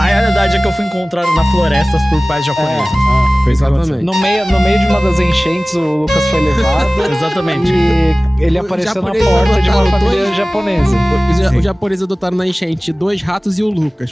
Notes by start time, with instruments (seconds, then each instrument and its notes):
Already playing: upright bass C2, violin F5
1.23 violin C6
1.36 upright bass C2, violin A#5
1.74 violin G#5
1.81 violin A#5
1.88 violin G#5
2.14 violin A#5
2.79 violin C6
2.85 violin A#5
2.93 upright bass C2, violin C6
4.12 violin A#5
4.24 violin G#5
4.35 violin G5
4.50 upright bass C2, violin F5
4.89 violin C5
6.07 upright bass C2, violin C#5
6.34 violin C5
6.60 violin C#5
6.73 violin C5
6.98 violin A#4
7.11 violin G#4
7.37 violin G4
7.64 upright bass C2, violin G#4
9.20 upright bass C2, violin A#4
9.46 violin G#4
9.73 violin A#4
9.86 violin G#4
10.12 violin G4
10.26 violin F4
10.53 violin D#4
10.77 upright bass C2, violin F4
10.85 violin G4
10.93 violin F4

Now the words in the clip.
a realidade é que eu fui encontrado na florestas por pais japoneses. É, é. Foi aconteceu. Exatamente. No, meio, no meio de uma das enchentes, o Lucas foi levado. Exatamente. E ele Os apareceu na porta de uma família dois- japonesa. Os, japoneses adotaram na enchente dois ratos e o Lucas.